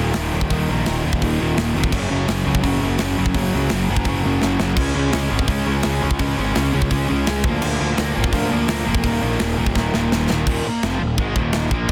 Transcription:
Already playing: picked electric bass D#1, overdriven electric guitar D#2 A#2
0.00 overdriven electric guitar D#3
0.14 picked electric bass D#1, overdriven electric guitar D#2 A#2 D#3, snare, open hi-hat
0.33 picked electric bass D#1, overdriven electric guitar D#2 A#2 D#3
0.41 kick
0.50 picked electric bass D#1, overdriven electric guitar D#2 A#2 D#3, kick, open hi-hat
0.69 picked electric bass A#1, overdriven electric guitar D#2 A#2 D#3
0.86 picked electric bass D#1, overdriven electric guitar D#2 A#2 D#3, snare, open hi-hat
1.05 picked electric bass D#1, overdriven electric guitar D#2 A#2 D#3
1.13 kick
1.22 picked electric bass D#1, overdriven electric guitar D#2 A#2 D#3, kick, open hi-hat
1.40 picked electric bass D#1, overdriven electric guitar D#2 A#2 D#3
1.57 picked electric bass D#1, overdriven electric guitar D#2 A#2 D#3, snare, open hi-hat
1.75 picked electric bass F1, overdriven electric guitar D#2 A#2 D#3
1.84 kick
1.92 picked electric bass F#1, overdriven electric guitar F#2 C#3 F#3, kick, crash
2.10 picked electric bass F#1, overdriven electric guitar F#2 C#3 F#3
2.28 picked electric bass F#1, overdriven electric guitar F#2 C#3 F#3, snare, open hi-hat
2.46 picked electric bass C#2, overdriven electric guitar F#2 C#3 F#3
2.55 kick
2.62 picked electric bass F#1, overdriven electric guitar F#2 C#3 F#3, kick, open hi-hat
2.82 picked electric bass F#1, overdriven electric guitar F#2 C#3 F#3
2.98 picked electric bass F#1, overdriven electric guitar F#2 C#3 F#3, snare, open hi-hat
3.17 picked electric bass F#1, overdriven electric guitar F#2 C#3 F#3
3.26 kick
3.35 picked electric bass F#1, overdriven electric guitar F#2 C#3 F#3, kick, open hi-hat
3.54 picked electric bass C#2, overdriven electric guitar F#2 C#3 F#3
3.70 picked electric bass F#1, overdriven electric guitar F#2 C#3 F#3, snare, open hi-hat
3.89 picked electric bass F#1, overdriven electric guitar F#2 C#3 F#3
3.96 kick
4.05 picked electric bass F#1, overdriven electric guitar F#2 C#3 F#3, kick, open hi-hat
4.24 picked electric bass F#1, overdriven electric guitar F#2 C#3 F#3
4.42 picked electric bass F#1, overdriven electric guitar F#2 C#3 F#3, snare
4.59 picked electric bass F#1, overdriven electric guitar F#2 C#3 F#3, snare
4.76 picked electric bass C#2, overdriven electric guitar C#3 G#3 C#4, kick, crash
4.95 picked electric bass C#2, overdriven electric guitar C#3 G#3 C#4
5.11 picked electric bass C#2, overdriven electric guitar C#3 G#3 C#4, snare, open hi-hat
5.29 picked electric bass G#1, overdriven electric guitar C#3 G#3 C#4
5.39 kick
5.47 picked electric bass C#2, overdriven electric guitar C#3 G#3 C#4, kick, open hi-hat
5.66 picked electric bass C#2, overdriven electric guitar C#3 G#3 C#4
5.83 picked electric bass C#2, overdriven electric guitar C#3 G#3 C#4, snare, open hi-hat
6.02 picked electric bass C#2, overdriven electric guitar C#3 G#3 C#4
6.11 kick
6.19 picked electric bass C#2, overdriven electric guitar C#3 G#3 C#4, kick, open hi-hat
6.37 picked electric bass G#1, overdriven electric guitar C#3 G#3 C#4
6.54 picked electric bass C#2, overdriven electric guitar C#3 G#3 C#4, snare, open hi-hat
6.73 picked electric bass C#2, overdriven electric guitar C#3 G#3 C#4
6.82 kick
6.91 picked electric bass C#2, overdriven electric guitar C#3 G#3 C#4, kick, open hi-hat
7.08 picked electric bass C#2, overdriven electric guitar C#3 G#3 C#4
7.26 picked electric bass C#2, overdriven electric guitar C#3 G#3 C#4, snare, open hi-hat
7.44 picked electric bass D2, overdriven electric guitar A#2 F3 A#3, kick
7.62 picked electric bass D2, overdriven electric guitar A#2 F3 A#3, crash
7.80 picked electric bass D2, overdriven electric guitar A#2 F3 A#3
7.97 picked electric bass D2, overdriven electric guitar A#2 F3 A#3, snare, open hi-hat
8.15 picked electric bass G#1, overdriven electric guitar A#2 F3 A#3
8.24 kick
8.32 picked electric bass D2, overdriven electric guitar A#2 F3 A#3, kick, open hi-hat
8.51 picked electric bass D2, overdriven electric guitar A#2 F3 A#3
8.68 picked electric bass D2, overdriven electric guitar A#2 F3 A#3, snare, open hi-hat
8.86 picked electric bass F1, overdriven electric guitar A#2 F3 A#3
8.95 kick
9.04 picked electric bass D#1, overdriven electric guitar D#2 A#2 D#3, kick, open hi-hat
9.22 picked electric bass A#1, overdriven electric guitar D#2 A#2 D#3
9.40 picked electric bass D#1, overdriven electric guitar D#2 A#2 D#3, snare
9.58 picked electric bass D#1, overdriven electric guitar D#2 A#2 D#3
9.66 kick
9.75 picked electric bass D#1, overdriven electric guitar D#2 A#2 D#3, kick, snare
9.94 picked electric bass D#1, overdriven electric guitar D#2 A#2 D#3, snare
10.12 picked electric bass D#1, overdriven electric guitar D#2 A#2 D#3, snare
10.30 picked electric bass D#1, overdriven electric guitar D#2 A#2 D#3, snare
10.47 picked electric bass D#1, overdriven electric guitar D#2 A#2 D#3, kick, crash
10.66 muted picked electric bass stroke, muted overdriven electric guitar stroke
10.83 picked electric bass F1, overdriven electric guitar F2 C3 F3, snare, crash
11.00 picked electric bass D#1, overdriven electric guitar D#2 A#2
11.18 picked electric bass G#1, overdriven electric guitar G#2 D#3 G#3, kick, crash
11.35 picked electric bass D#1, overdriven electric guitar D#2 A#2 D#3, kick
11.53 snare, crash
11.71 picked electric bass A#1, overdriven electric guitar A#2 F3 A#3, kick
11.88 crash

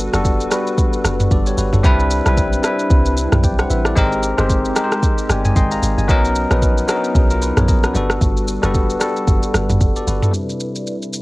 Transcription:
Already playing: tine electric piano G3 B3 D4 F#4 A4, analog synth pad G3 F#4 A4 B4
0.13 log drum bass F#1, tine electric piano G3 B3 D4 F#4 A4, cross-stick, shaker
0.25 kick, shaker
0.40 shaker
0.50 tine electric piano G3 B3 D4 F#4 B4, cross-stick, shaker
0.67 shaker
0.78 kick, shaker
0.93 shaker
1.05 log drum bass F#1, cross-stick, shaker
1.20 mid tom, shaker
1.31 log drum bass G1, tine electric piano A4 D5, kick, shaker
1.46 tine electric piano G4 C#5, shaker
1.58 log drum bass G1, tine electric piano F#4 B4, shaker
1.73 log drum bass F#1, tine electric piano E4 A4, mid tom, shaker
1.83 log drum bass C2, tine electric piano G3 C4 D4 E4 B4, analog synth pad C4 D4 E4 B4, kick, shaker
2.00 shaker
2.11 shaker
2.25 log drum bass B1, tine electric piano G3 C4 D4 E4 B4, cross-stick, shaker
2.37 kick, shaker
2.53 shaker
2.63 tine electric piano G3 C4 D4 E4 B4, cross-stick, shaker
2.79 shaker
2.90 log drum bass C2, kick, shaker
3.06 shaker
3.17 shaker
3.32 log drum bass B1, cross-stick, mid tom, shaker
3.44 tine electric piano D5 G5, kick, shaker
3.59 tine electric piano C5 F#5, cross-stick, shaker
3.70 log drum bass A1, tine electric piano B4 E5, shaker
3.85 tine electric piano A4 D5, cross-stick, shaker
3.95 log drum bass G#1, tine electric piano G#3 C4 D#4 G4 A#4, analog synth pad G#3 C4 G4, kick, shaker
4.12 shaker
4.23 shaker
4.37 log drum bass G1, tine electric piano G#3 C4 D#4 G4 C5, cross-stick, shaker
4.50 kick, shaker
4.65 shaker
4.75 tine electric piano G#3 C4 D#4 G4 A#4, cross-stick, shaker
4.84 tine electric piano C5
4.92 cross-stick, shaker
5.03 kick, shaker
5.18 shaker
5.29 log drum bass G1, tine electric piano D5 G5 G#5, cross-stick, shaker
5.45 tine electric piano D#5 G#5, mid tom, shaker
5.56 log drum bass G#1, tine electric piano D#5 G5 C6, kick, shaker
5.71 tine electric piano F5 A#5, shaker
5.83 log drum bass G#1, shaker
5.98 log drum bass G1, tine electric piano D#5 G#5, shaker
6.08 log drum bass B1, tine electric piano F#3 B3 C#4 D#4 A#4, analog synth pad B3 C#4 D#4, kick, shaker
6.25 shaker
6.35 shaker
6.50 log drum bass A#1, tine electric piano F#3 B3 C#4 D#4 B4, cross-stick, shaker
6.62 kick, shaker
6.78 shaker
6.87 tine electric piano F#3 B3 C#4 D4 A#4, cross-stick, shaker
6.96 tine electric piano D#4
7.04 shaker
7.15 log drum bass B1, tine electric piano D#4 G#4, kick, shaker
7.30 tine electric piano F4 A#4, shaker
7.42 tine electric piano F#4 B4, shaker
7.57 log drum bass A#1, tine electric piano G#4 C#5, cross-stick, mid tom, shaker
7.68 tine electric piano A#4 D#5, kick, shaker
7.84 tine electric piano F#4 B4, cross-stick, shaker
7.94 log drum bass G1, tine electric piano G3 B3 D4 F#4 A4, analog synth pad G3 F#4 A4 B4, shaker
8.10 cross-stick, shaker
8.21 log drum bass G1, kick, shaker
8.37 shaker
8.48 shaker
8.62 log drum bass F#1, tine electric piano G3 B3 D4 F#4 A4, cross-stick, shaker
8.74 kick, shaker
8.90 shaker
9.00 tine electric piano G3 B3 D4 F#4 A4, cross-stick, shaker
9.16 shaker
9.28 log drum bass F#1, kick, shaker
9.43 shaker
9.54 log drum bass G1, cross-stick, shaker
9.70 log drum bass G1, mid tom, shaker
9.81 log drum bass F#1, kick, shaker
9.96 tine electric piano A4 D5, shaker
10.07 log drum bass G1, tine electric piano F#4 B4, shaker
10.22 tine electric piano E4 A4, mid tom, shaker
10.31 analog synth pad C3 E4 B4 D5, tine electric piano G3 C4 D4, shaker
10.36 tine electric piano E4 B4
10.49 shaker
10.60 shaker
10.76 shaker
10.87 shaker
11.02 shaker
11.13 shaker

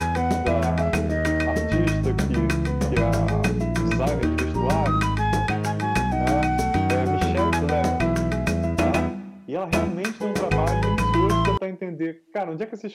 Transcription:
Already playing: fretless electric bass E2
0.00 flute G#5, high bongo, high conga, high timbale, maracas
0.15 grand piano B3 B4, flute F#5, high conga, high timbale, maracas
0.31 high bongo, high conga, maracas
0.46 fretless electric bass E2, grand piano E3 E4, flute E5, high bongo, high conga, high timbale, claves, maracas
0.62 flute F#5, high bongo, high conga, maracas
0.78 grand piano G#3 G#4, flute E5, high bongo, high conga, high timbale, maracas
0.93 fretless electric bass D#2, high bongo, low bongo, high conga, high timbale, low timbale, claves, maracas
1.09 grand piano D#4 D#5, flute D#5, high bongo, high conga, maracas
1.25 grand piano D#3 D#4, high bongo, high conga, high timbale, maracas
1.40 high bongo, high conga, high timbale, claves, maracas
1.56 grand piano A3 A4, high bongo, high conga, maracas
1.71 fretless electric bass G#1, grand piano D#3 D#4, high bongo, high timbale, maracas
1.87 high bongo, high conga, high timbale, claves, maracas
2.02 grand piano F#3 F#4, high bongo, high conga, maracas
2.18 fretless electric bass C#2, high bongo, low bongo, high conga, high timbale, low timbale, maracas
2.34 grand piano E3 E4, high timbale, maracas
2.50 high bongo, high conga, high timbale, claves, maracas
2.65 grand piano B3 B4, high conga, high timbale, maracas
2.81 high bongo, high conga, maracas
2.97 fretless electric bass G#1, grand piano E3 E4, high bongo, high conga, high timbale, claves, maracas
3.13 high bongo, high conga, maracas
3.28 grand piano G#3 G#4, high bongo, high conga, high timbale, maracas
3.44 fretless electric bass A#1, high bongo, low bongo, high conga, high timbale, low timbale, claves, maracas
3.60 grand piano E4 E5, high bongo, high conga, maracas
3.75 grand piano E3 E4, high bongo, high conga, high timbale, maracas
3.91 high bongo, high conga, high timbale, claves, maracas
4.07 grand piano A#3 A#4, high bongo, high conga, maracas
4.22 fretless electric bass D#2, grand piano D#3 D#4, high bongo, high timbale, maracas
4.38 high bongo, high conga, high timbale, claves, maracas
4.54 fretless electric bass A#1, grand piano G3 G4, flute A#5, high bongo, high conga, maracas
4.70 fretless electric bass G#1, high bongo, low bongo, high conga, high timbale, low timbale, maracas
4.86 grand piano D#3 D#4, flute D#6, high conga, high timbale, maracas
5.01 flute B5, high bongo, high conga, high timbale, claves, maracas
5.17 grand piano G#3 G#4, flute G#5, high conga, high timbale, maracas
5.33 high bongo, high conga, maracas
5.48 fretless electric bass G#2, grand piano D#3 D#4, flute F#5, high bongo, high conga, high timbale, claves, maracas
5.64 flute G#5, high bongo, high conga, maracas
5.80 grand piano F#3 F#4, flute G#5, high bongo, high conga, high timbale, maracas
5.95 fretless electric bass B1, high bongo, low bongo, high conga, high timbale, claves, maracas
6.12 grand piano D#4 D#5, flute F#5, high bongo, high conga, maracas
6.27 grand piano D#3 D#4, high bongo, high conga, high timbale, maracas
6.43 high bongo, high conga, high timbale, claves, maracas
6.58 grand piano A3 A4, high bongo, high conga, maracas
6.74 fretless electric bass F#2, grand piano D#3 D#4, high bongo, high timbale, maracas
6.90 high bongo, high conga, high timbale, claves, maracas
7.06 grand piano F#3 F#4, flute F#5, high bongo, high conga, maracas
7.21 fretless electric bass E2, high bongo, low bongo, high conga, high timbale, low timbale, maracas
7.37 grand piano E3 E4, flute B5, high timbale, maracas
7.52 flute G#5, high bongo, high conga, high timbale, claves, maracas
7.68 grand piano B3 B4, flute F#5, high conga, high timbale, maracas
7.84 high bongo, high conga, maracas
8.00 fretless electric bass B1, grand piano E3 E4, flute E5, high bongo, high conga, high timbale, claves, maracas
8.16 high bongo, high conga, maracas
8.31 grand piano G#3 G#4, high bongo, high conga, high timbale, maracas
8.47 fretless electric bass E2, high bongo, low bongo, high conga, high timbale, claves, maracas
8.63 grand piano E4 E5, high bongo, high conga, maracas
8.78 fretless electric bass E2, grand piano B3 D#4 E4, flute E5, low bongo, high conga, high timbale, claves, maracas
8.94 fretless electric bass E2, grand piano B3 D#4 E4, flute E5, low bongo, high conga, high timbale, claves, maracas
9.72 fretless electric bass E2, grand piano B3 D#4 E4, flute E5, low bongo, high conga, high timbale, claves, maracas
10.04 high bongo, high conga, high timbale, claves, maracas
10.20 grand piano G#3 G#4 B4, high bongo, high conga, maracas
10.36 high bongo, high conga, high timbale, maracas
10.51 fretless electric bass G#1, grand piano G#3 G#4 B4, flute F#5, high bongo, high conga, low conga, high timbale, claves, maracas
10.66 flute G#5, high bongo, high conga, maracas
10.82 grand piano G#3 G#4 B4, flute B5, high conga, high timbale, maracas
10.98 fretless electric bass A1, flute B5, high bongo, low bongo, high conga, high timbale, claves, maracas
11.14 grand piano E3 E4 E5, high bongo, high timbale, maracas
11.29 grand piano E3 E4 E5, flute C6, high bongo, high conga, maracas
11.45 grand piano G3 G4 A4, flute B5, high bongo, high conga, high timbale, claves, maracas

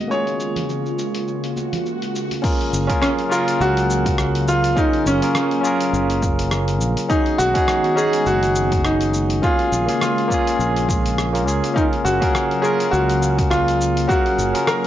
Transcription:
Already playing: analog synth pad G#3, grand piano D#5
0.08 analog synth pad C#3 A#3 F4, tine electric piano A#3 C#4, grand piano C#5, shaker
0.12 tine electric piano F4 G#4
0.27 open hi-hat, shaker
0.40 shaker
0.56 open hi-hat, low conga, shaker
0.69 shaker
0.86 shaker
0.99 shaker
1.15 open hi-hat, shaker
1.27 swell, shaker
1.44 open hi-hat, shaker
1.56 high conga, shaker
1.73 open hi-hat, low conga, shaker
1.86 shaker
2.02 open hi-hat, shaker
2.15 shaker
2.31 open hi-hat, high conga, shaker
2.42 analog synth pad C#3 F#3 A#3 F5, tine electric piano C#4 F4 G#4 A#4, kick, crash, shaker
2.61 open hi-hat
2.73 fingered electric bass F#1, shaker
2.87 tine electric piano C#4 F4 G#4 A#4, kick, open hi-hat, shaker
3.02 grand piano C#4, cross-stick, shaker
3.19 open hi-hat
3.29 tine electric piano C#4 F4 G#4 A#4, grand piano F4, shaker
3.48 open hi-hat, shaker
3.60 fingered electric bass C#2, grand piano F#4, shaker
3.77 open hi-hat, shaker
3.90 shaker
4.06 kick, open hi-hat, shaker
4.18 cross-stick, shaker
4.35 open hi-hat, shaker
4.48 grand piano F4, shaker
4.64 open hi-hat, shaker
4.76 tine electric piano C#4 F4 G#4 A#4, grand piano D#4, kick, shaker
4.93 open hi-hat
5.06 fingered electric bass F#1, grand piano C#4, shaker
5.21 tine electric piano C#4 F4 G#4 A#4, open hi-hat, shaker
5.35 cross-stick, shaker
5.51 open hi-hat
5.61 tine electric piano C#4 F4, shaker
5.65 tine electric piano G#4 A#4
5.80 open hi-hat, shaker
5.93 fingered electric bass F#1, shaker
6.10 open hi-hat, shaker
6.22 kick, shaker
6.39 open hi-hat, shaker
6.51 cross-stick, shaker
6.68 open hi-hat, shaker
6.81 fingered electric bass A#1, shaker
6.97 open hi-hat, shaker
7.09 analog synth pad D#3 G#3 B3 F#4, tine electric piano C#4 D#4 F#4 G#4, grand piano D#4, kick, shaker
7.26 open hi-hat
7.38 fingered electric bass B1, grand piano F#4, shaker
7.54 tine electric piano C#4 D#4 F#4 G#4, kick, open hi-hat, shaker
7.68 cross-stick, shaker
7.84 open hi-hat
7.96 tine electric piano C#4 D#4 F#4 G#4, grand piano G#4, shaker
8.13 open hi-hat, shaker
8.26 fingered electric bass F#1, grand piano F#4, shaker
8.43 open hi-hat, shaker
8.55 shaker
8.72 kick, open hi-hat, shaker
8.85 grand piano D#4, cross-stick, shaker
9.01 open hi-hat, shaker
9.14 shaker
9.30 open hi-hat, shaker
9.42 analog synth pad C#3 G#3 A#3 F4, tine electric piano A#3 C#4 F4 G#4, grand piano F4, kick, shaker
9.59 open hi-hat
9.72 fingered electric bass A#1, shaker
9.86 tine electric piano A#3 C#4 F4 G#4, open hi-hat, shaker
10.01 grand piano F4, cross-stick, shaker
10.18 open hi-hat
10.28 tine electric piano A#3 C#4, kick, shaker
10.32 tine electric piano F4 G#4
10.47 open hi-hat, shaker
10.59 fingered electric bass A#1, shaker
10.76 open hi-hat, shaker
10.89 kick, shaker
11.06 open hi-hat, shaker
11.18 cross-stick, shaker
11.33 tine electric piano A#3 C#4 F4 A#4, open hi-hat, shaker
11.45 fingered electric bass C#2, tine electric piano A#3 C#4 F4 G#4, shaker
11.64 open hi-hat, shaker
11.74 analog synth pad F#3 F5, tine electric piano C#4 F4 G#4 A#4, grand piano D#4, kick, shaker
11.93 open hi-hat
12.05 fingered electric bass F#1, grand piano F#4, shaker
12.20 tine electric piano C#4 G#4 A#4 F5, kick, open hi-hat, shaker
12.35 cross-stick, shaker
12.51 open hi-hat
12.62 tine electric piano C#4 F4 G#4 A#4, grand piano G#4, shaker
12.80 open hi-hat, shaker
12.91 fingered electric bass C#2, grand piano F#4, shaker
13.10 open hi-hat, shaker
13.22 shaker
13.38 kick, open hi-hat, shaker
13.50 grand piano F4, cross-stick, shaker
13.68 open hi-hat, shaker
13.81 shaker
13.97 open hi-hat, shaker
14.08 tine electric piano C#4 G#4 A#4 F5, grand piano F#4, kick, shaker
14.26 open hi-hat
14.38 fingered electric bass F#1, shaker
14.53 tine electric piano C#4 F4 G#4 A#4, open hi-hat, shaker
14.67 grand piano A#4, cross-stick, shaker

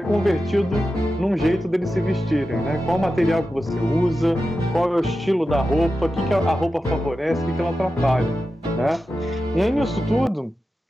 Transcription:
0.02 double bass F2, grand piano F2 C3 F3 G3 A3 F4, string section A3 F4 G4
0.72 grand piano C2 C3 G3 A3 F4, double bass C2, string section A3 F4 G4
0.94 grand piano D2 D3 F3 A3 F4, double bass D2, string section D4 F4 A4
1.39 double bass A1, grand piano A1 A2 D3 F3 A3 F4, string section D4 F4 A4
1.81 double bass A1, grand piano A1 A2 C#3 E3 A3, string section C#4 E4 A4
1.86 grand piano E4
2.50 double bass E1, grand piano E1 E2 C#3 E3 A3 E4, string section C#4 E4 A4
3.20 grand piano A1 A2 C#3 E3 A3 E4, double bass A1, string section C#4 E4 A4
3.44 double bass G#1
3.49 grand piano G1
3.54 grand piano G#1
3.61 grand piano A1 D3
3.66 grand piano A#1 A#2 F3 A#3 F4, double bass A#1, string section D4 F4 A#4
4.35 double bass F1, grand piano F1 F2 D3 F3 A#3 F4, string section D4 F4 A#4
4.57 grand piano A#1 A#2 D3 G3 A#3 G4, double bass A#1, string section D4 G4 A#4
5.03 double bass A#1, grand piano A#1 A#2 D3 G3 A#3 G4, string section D4 G4 A#4
5.47 grand piano C2 C3 E3 A#3 C4, double bass C2, string section C4 E4 A#4
5.51 grand piano G4
6.16 double bass G1, grand piano G1 G2 E3 A#3 C4 G4, string section C4 E4 A#4
6.39 double bass F2, grand piano F2 F3 A3 C4 A4, string section C4 F4 A4
6.84 double bass C2, grand piano C2 C3 F3 A3 C4 A4, string section C4 F4 A4
7.29 double bass E2, grand piano E2 E3 B3 D4 G#4, string section D4 E4 G#4
7.96 double bass B1, grand piano B1 B2 E3 B3 D4 G#4, string section D4 E4 G#4
8.18 double bass A1, grand piano A1 A2 E3 A3 D4 A4, string section D4 E4 A4
8.63 double bass A1, grand piano A1 A2 E3 A3 C#4 A4, string section C#4 E4 A4
9.08 double bass D2, grand piano D2 D3 F3 A3 D4, string section D4 F4 A4
9.12 grand piano A4
9.76 double bass A1, grand piano A1 A2 F3 A3 D4 A4, string section D4 F4 A4

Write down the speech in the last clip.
convertido num jeito deles se vestirem, né? Qual o material que você usa, qual é o estilo da roupa, o que, que a roupa favorece, o que, que ela atrapalha, né? E aí nisso tudo,